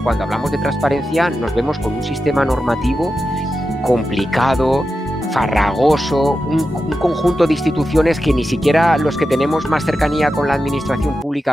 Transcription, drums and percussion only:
0.11 kick, cabasa
0.31 cabasa
0.45 low conga, cabasa
0.65 cabasa
0.80 cabasa
1.14 cabasa
1.33 cabasa
1.47 kick, cross-stick, cabasa
1.81 kick, cabasa
2.01 cabasa
2.16 cabasa
2.35 cabasa
2.49 kick, cabasa
2.69 cabasa
2.83 kick, cabasa
3.03 cabasa
3.17 low conga, cabasa
3.37 cabasa
3.52 cabasa
3.69 high conga, cabasa
3.86 cabasa
4.04 cabasa
4.19 cross-stick, low conga, cabasa
4.39 cabasa
4.54 kick, cabasa
4.72 low conga, cabasa
4.88 cabasa
5.07 cabasa
5.22 high tom, cabasa
5.40 mid tom, high conga, cabasa
5.56 kick, cabasa
5.75 cabasa
5.90 low conga, cabasa
6.09 cabasa
6.25 cabasa
6.59 cabasa
6.78 cabasa
6.92 kick, cross-stick, cabasa
7.26 kick, cabasa
7.46 cabasa
7.62 cabasa
7.80 cabasa
7.94 kick, cabasa
8.14 cabasa
8.28 kick, cabasa
8.48 cabasa
8.63 low conga, cabasa
8.83 cabasa
8.98 cabasa
9.17 cabasa
9.32 cabasa
9.51 cabasa
9.65 cross-stick, low conga, cabasa
9.85 cabasa
9.99 kick, cabasa
10.17 low conga, cabasa
10.34 cabasa
10.53 cabasa
10.68 cabasa
10.85 high conga, cabasa
11.01 kick, cabasa

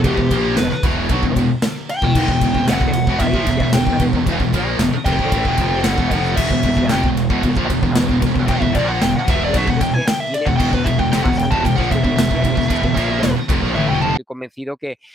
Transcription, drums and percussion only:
0.04 kick, ride
0.17 kick
0.31 kick, ride
0.57 snare, ride
0.83 kick, ride
1.09 kick, ride
1.23 kick
1.36 kick, ride
1.62 snare, ride
1.89 ride
2.02 kick
2.15 kick, crash
2.28 kick
2.41 kick, ride
2.55 kick
2.68 snare, ride
2.81 kick
2.93 snare, ride
3.07 kick
3.20 kick, ride
3.34 kick
3.47 kick, ride
3.60 kick
3.73 snare, ride
3.87 kick
4.00 kick, ride
4.13 kick
4.26 kick, ride
4.40 kick
4.53 kick, ride
4.79 snare, ride
5.06 kick, ride
5.19 kick
5.32 kick, ride
5.45 kick
5.58 kick, ride
5.84 snare, ride
5.98 kick
6.11 kick, ride
6.37 kick, crash
6.50 kick
6.63 kick, ride
6.77 kick
6.89 snare, ride
7.04 kick
7.17 snare, ride
7.30 kick
7.43 kick, ride
7.57 kick
7.70 kick, ride
7.83 kick
7.95 snare, ride
8.09 kick
8.22 kick, ride
8.36 kick
8.48 kick, ride
8.62 kick
8.75 kick, ride
9.02 snare, ride
9.28 kick, ride
9.54 kick, ride
9.68 kick
9.81 kick, ride
10.08 snare, ride
10.34 ride
10.47 kick
10.60 kick, crash
10.73 kick
10.86 kick, ride
10.99 kick
11.13 snare, ride
11.26 kick
11.39 snare, ride
11.52 kick
11.65 kick, ride
11.78 kick
11.91 kick, ride
12.04 kick
12.19 snare, ride
12.31 kick
12.44 kick, ride
12.57 kick
12.70 kick, ride
12.83 kick
12.97 kick, ride
13.23 snare, ride
13.49 kick, ride
13.76 high tom
14.02 mid tom

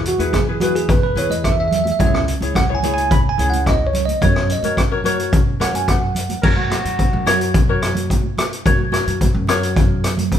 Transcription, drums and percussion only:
0.05 closed hi-hat
0.18 closed hi-hat, high conga
0.33 kick, cross-stick, closed hi-hat, low conga
0.60 closed hi-hat, high conga, low conga
0.76 closed hi-hat
0.89 kick, closed hi-hat
1.17 closed hi-hat
1.30 closed hi-hat, high conga
1.44 kick, cross-stick, closed hi-hat
1.71 closed hi-hat, low conga
1.85 closed hi-hat, high conga
1.99 kick, closed hi-hat, low conga
2.14 cross-stick
2.28 closed hi-hat
2.41 closed hi-hat, high conga
2.54 kick, cross-stick, closed hi-hat, low conga
2.83 closed hi-hat, high conga, low conga
2.98 closed hi-hat
3.11 kick, closed hi-hat
3.39 closed hi-hat
3.52 closed hi-hat, high conga
3.66 kick, cross-stick, closed hi-hat
3.93 closed hi-hat, low conga
4.08 closed hi-hat, high conga
4.21 kick, closed hi-hat, low conga
4.36 cross-stick
4.49 closed hi-hat
4.63 closed hi-hat, high conga
4.77 kick, cross-stick, closed hi-hat
5.04 closed hi-hat, high conga, low conga
5.19 closed hi-hat
5.33 kick, closed hi-hat
5.61 cross-stick, closed hi-hat
5.74 closed hi-hat, high conga
5.88 kick, cross-stick, closed hi-hat
6.15 closed hi-hat, low conga
6.29 closed hi-hat, high conga
6.43 kick, crash
6.57 high conga
6.71 cross-stick, closed hi-hat, high conga
6.85 closed hi-hat
6.99 kick, closed hi-hat
7.26 cross-stick, closed hi-hat, low conga
7.41 closed hi-hat
7.54 kick, closed hi-hat
7.82 cross-stick, closed hi-hat
7.95 closed hi-hat, high conga, low conga
8.10 kick, closed hi-hat
8.23 high conga
8.38 cross-stick, closed hi-hat, low conga
8.53 closed hi-hat
8.66 kick, closed hi-hat
8.79 high conga
8.92 cross-stick, closed hi-hat, high conga
9.07 closed hi-hat
9.21 kick, closed hi-hat
9.47 cross-stick, closed hi-hat, low conga
9.63 closed hi-hat
9.76 kick, closed hi-hat
10.04 cross-stick, closed hi-hat
10.18 closed hi-hat, high conga, low conga
10.32 kick, closed hi-hat

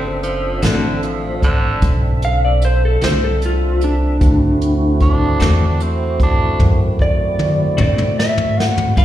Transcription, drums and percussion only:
0.23 closed hi-hat
0.62 snare, closed hi-hat
1.03 closed hi-hat
1.42 kick, closed hi-hat
1.82 kick, closed hi-hat
2.22 closed hi-hat
2.62 closed hi-hat
3.01 snare, closed hi-hat
3.42 closed hi-hat
3.81 closed hi-hat
4.21 kick, closed hi-hat
4.61 closed hi-hat
5.00 kick, closed hi-hat
5.40 snare, closed hi-hat
5.80 closed hi-hat
6.20 kick, closed hi-hat
6.60 kick, high tom
6.99 kick
7.39 mid tom
7.78 mid tom
7.98 mid tom
8.20 snare
8.38 floor tom
8.60 snare
8.78 floor tom
8.97 kick, closed hi-hat

